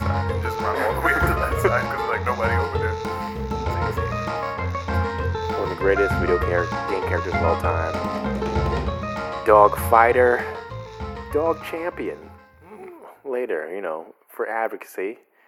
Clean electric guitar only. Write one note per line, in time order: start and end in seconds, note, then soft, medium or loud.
0.00 0.12 C#5 loud
0.15 0.29 A#4 medium
0.30 0.35 C5 medium
0.45 0.73 A4 medium
0.75 0.89 A#4 medium
0.90 0.95 C5 loud
1.05 1.34 F5 loud
1.37 1.51 D#5 medium
1.51 1.66 C#5 medium
1.67 1.96 C#5 loud
1.98 2.12 A4 medium
2.13 2.18 A#4 medium
2.29 2.34 C#5 medium
2.44 2.57 A#4 medium
2.59 2.64 A#4 medium
2.75 3.50 A4 medium
3.51 3.81 A4 medium
3.82 3.87 A#4 medium
3.98 4.11 C#5 medium
4.12 4.40 D#5 loud
4.43 4.57 C#5 medium
4.59 4.64 C5 medium
4.75 4.80 C#5 medium
4.89 5.03 C5 medium
5.04 5.18 A#4 medium
5.20 5.25 C5 medium
5.35 5.63 A4 medium
5.66 5.71 A#4 medium
5.81 5.96 C5 medium
5.96 6.24 F5 loud
6.28 6.42 D#5 medium
6.43 6.48 C#5 medium
6.58 6.89 C#5 medium
6.88 7.02 A4 medium
7.03 7.17 A#4 medium
7.18 7.23 C#5 medium
7.34 7.38 F5 medium
7.44 7.53 D#5 medium
7.54 7.58 C#5 medium
7.64 8.21 D#5 medium
8.26 8.31 C5 medium
8.42 8.70 A4 medium
8.73 8.78 A#4 medium
8.88 9.03 C#5 loud
9.03 9.31 D#5 loud
9.33 9.49 C#5 medium
9.49 9.63 C5 medium
9.65 9.92 C#5 medium
9.95 10.10 A#4 medium
10.10 10.25 C5 medium
10.26 10.53 A4 medium
10.55 10.69 A#4 medium
10.71 10.86 C5 medium
10.86 11.16 A4 medium
11.16 11.32 A#4 medium
11.31 11.45 C#5 medium
11.46 11.75 D#5 medium
11.78 11.91 C#5 medium
11.92 12.35 C5 medium
12.38 13.42 C5 medium